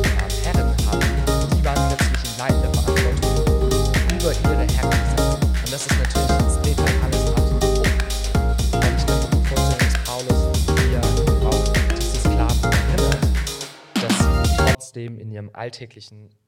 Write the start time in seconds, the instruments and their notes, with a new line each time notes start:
Already playing: fm bass G#1, synth stab G#2 C4 G4 G#4 D#5
0.05 kick, snare, clap, closed hi-hat, tambourine
0.19 finger snap, tambourine
0.30 closed hi-hat, open hi-hat, tambourine
0.43 snare, closed hi-hat, tambourine
0.54 fm bass A#1, synth stab A#2 C#4 G#4 A#4 F5, kick, closed hi-hat, tambourine
0.68 tambourine
0.78 kick, closed hi-hat, open hi-hat, tambourine, high conga
0.92 fm bass A#1, synth stab A#2 C#4 G#4 A#4 F5, fm electric piano F4, closed hi-hat, tambourine
1.02 fm electric piano F4, kick, snare, clap, closed hi-hat, tambourine
1.17 snare, tambourine, high conga
1.27 fm bass A#1, synth stab C#3 C#4 G#4 A#4 D#5, closed hi-hat, open hi-hat, tambourine
1.41 closed hi-hat, tambourine, high conga
1.51 kick, closed hi-hat, tambourine
1.65 snare, clap, tambourine
1.75 fm bass C#2, synth stab C#3 C#4 G#4 C5 F5, closed hi-hat, open hi-hat, tambourine
1.90 snare, closed hi-hat, tambourine
2.00 kick, snare, clap, closed hi-hat, tambourine
2.14 finger snap, snare, tambourine
2.25 closed hi-hat, open hi-hat, tambourine
2.39 snare, closed hi-hat, tambourine
2.49 fm bass D#2, synth stab D#3 C#4 G4 A#4 D#5, kick, closed hi-hat, tambourine
2.64 closed hi-hat, tambourine
2.74 kick, closed hi-hat, open hi-hat, tambourine, high conga
2.88 fm bass D#2, synth stab D#3 C#4 G4 A#4 C#5, fm electric piano G4, snare, closed hi-hat, tambourine
2.98 kick, snare, clap, closed hi-hat, tambourine
3.12 closed hi-hat, tambourine, high conga
3.22 fm bass G#1, synth stab G#2 C4 G4 G#4 D#5, snare, closed hi-hat, open hi-hat, tambourine
3.36 fm electric piano A#4, closed hi-hat, tambourine, high conga
3.47 fm bass G#1, synth stab G#2 C4 G4 G#4 D#5, fm electric piano A#4, kick, closed hi-hat, tambourine
3.60 fm electric piano G4, tambourine, high conga
3.71 fm bass G#1, synth stab G#2 C4 G4 G#4 D#5, closed hi-hat, open hi-hat, tambourine
3.85 closed hi-hat, tambourine
3.95 kick, snare, clap, closed hi-hat
4.10 fm electric piano F4, finger snap, tambourine
4.20 closed hi-hat, open hi-hat, tambourine
4.33 snare, closed hi-hat, tambourine
4.44 fm bass A#1, synth stab A#2 C#4 G#4 A#4 F5, fm electric piano D#4, kick, closed hi-hat, tambourine
4.58 fm electric piano D#4, tambourine
4.69 kick, closed hi-hat, open hi-hat, tambourine, high conga
4.83 fm bass A#1, synth stab A#2 C#4 G#4 A#4 F5, closed hi-hat, tambourine
4.92 kick, snare, clap, closed hi-hat, tambourine
5.06 snare, tambourine, high conga
5.17 fm bass A#1, synth stab C#3 C#4 G#4 A#4 D#5, closed hi-hat, open hi-hat, tambourine
5.31 closed hi-hat, tambourine, high conga
5.42 kick, closed hi-hat, tambourine
5.55 snare, clap, tambourine
5.66 closed hi-hat, open hi-hat, tambourine
5.80 snare, closed hi-hat, tambourine
5.90 kick, snare, clap, closed hi-hat
6.04 finger snap, snare, tambourine
6.15 fm bass C#2, synth stab D#3 C#4 G#4 C5 F5, closed hi-hat, open hi-hat, tambourine
6.29 fm bass C#2, synth stab D#3 C#4 G#4 C5 F5, snare, closed hi-hat, tambourine
6.39 fm bass D#2, synth stab D#3 C#4 G4 A#4 D#5, kick, closed hi-hat, tambourine
6.53 closed hi-hat, tambourine
6.64 kick, closed hi-hat, open hi-hat, tambourine, high conga
6.77 fm bass D#2, synth stab D#3 C#4 G4 A#4 C#5, fm electric piano G4, snare, closed hi-hat, tambourine
6.88 kick, snare, clap, closed hi-hat, tambourine
7.02 closed hi-hat, tambourine, high conga
7.12 fm bass G#1, synth stab G#2 C4 G4 G#4 D#5, snare, closed hi-hat, open hi-hat, tambourine
7.26 fm electric piano A#4, closed hi-hat, tambourine, high conga
7.37 fm bass G#1, synth stab G#2 C4 G4 G#4 D#5, fm electric piano A#4, kick, closed hi-hat, tambourine
7.51 tambourine, high conga
7.61 fm bass G#1, synth stab G#2 C4 G4 G#4 D#5, fm electric piano G4, closed hi-hat, open hi-hat, tambourine
7.75 closed hi-hat, tambourine
7.85 kick, snare, clap, closed hi-hat, tambourine
8.00 finger snap, tambourine
8.10 closed hi-hat, open hi-hat, tambourine
8.24 snare, closed hi-hat, tambourine
8.35 fm bass A#1, synth stab A#2 C#4 G#4 A#4 F5, kick, closed hi-hat, tambourine
8.49 tambourine
8.58 kick, closed hi-hat, open hi-hat, tambourine, high conga
8.73 fm bass A#1, synth stab A#2 C#4 G#4 A#4 F5, fm electric piano F4, closed hi-hat, tambourine
8.83 fm electric piano F4, kick, snare, clap, closed hi-hat, tambourine
8.97 snare, tambourine, high conga
9.08 fm bass A#1, synth stab C#3 C#4 G#4 A#4 D#5, closed hi-hat, open hi-hat, tambourine
9.22 closed hi-hat, tambourine, high conga
9.32 kick, closed hi-hat, tambourine
9.46 snare, clap, tambourine
9.56 fm bass C#2, synth stab C#3 C#4 G#4 C5 F5, closed hi-hat, open hi-hat, tambourine
9.71 snare, closed hi-hat, tambourine
9.81 kick, snare, clap, closed hi-hat, tambourine
9.95 finger snap, snare, tambourine
10.05 closed hi-hat, open hi-hat, tambourine
10.19 snare, closed hi-hat, tambourine
10.29 fm bass D#2, synth stab D#3 C#4 G4 A#4 D#5, kick, closed hi-hat, tambourine
10.43 closed hi-hat, tambourine
10.54 kick, closed hi-hat, open hi-hat, tambourine, high conga
10.68 fm bass D#2, synth stab D#3 C#4 G4 A#4 C#5, fm electric piano G4, snare, closed hi-hat, tambourine
10.78 kick, snare, clap, closed hi-hat, tambourine
10.92 closed hi-hat, tambourine, high conga
11.03 fm bass G#1, synth stab G#2 C4 G4 G#4 D#5, snare, closed hi-hat, open hi-hat, tambourine
11.17 fm electric piano A#4, closed hi-hat, tambourine, high conga
11.27 fm bass G#1, synth stab G#2 C4 G4 G#4 D#5, fm electric piano A#4, kick, closed hi-hat, tambourine
11.41 fm electric piano G4, tambourine, high conga
11.52 fm bass G#1, synth stab G#2 C4 G4 G#4 D#5, closed hi-hat, open hi-hat, tambourine
11.66 closed hi-hat, tambourine
11.76 kick, snare, clap, closed hi-hat
11.90 fm electric piano F4, finger snap, tambourine
12.01 closed hi-hat, open hi-hat, tambourine
12.14 snare, closed hi-hat, tambourine
12.25 fm bass A#1, synth stab A#2 C#4 G#4 A#4 F5, fm electric piano D#4, kick, closed hi-hat, tambourine
12.38 fm electric piano D#4, tambourine
12.49 kick, closed hi-hat, open hi-hat, tambourine, high conga
12.63 fm bass A#1, synth stab A#2 C#4 G#4 A#4 F5, closed hi-hat, tambourine
12.73 kick, snare, clap, closed hi-hat, tambourine
12.87 snare, tambourine, high conga
12.98 fm bass A#1, synth stab C#3 C#4 G#4 A#4 D#5, closed hi-hat, open hi-hat, tambourine
13.12 finger snap, closed hi-hat, tambourine, high conga
13.22 kick, closed hi-hat, tambourine
13.35 snare, clap, tambourine
13.47 closed hi-hat, open hi-hat, tambourine
13.61 snare, closed hi-hat, tambourine
13.96 snare
14.10 snare
14.20 fm bass D#2, synth stab D#3 C#4 G4 A#4 D#5, violin section F5 F6, kick, closed hi-hat, tambourine
14.33 closed hi-hat
14.44 kick, closed hi-hat, open hi-hat, tambourine, high conga
14.58 fm bass D#2, synth stab D#3 C#4 G4 A#4 C#5, fm electric piano G4, snare, closed hi-hat, tambourine
14.68 kick, snare, clap, closed hi-hat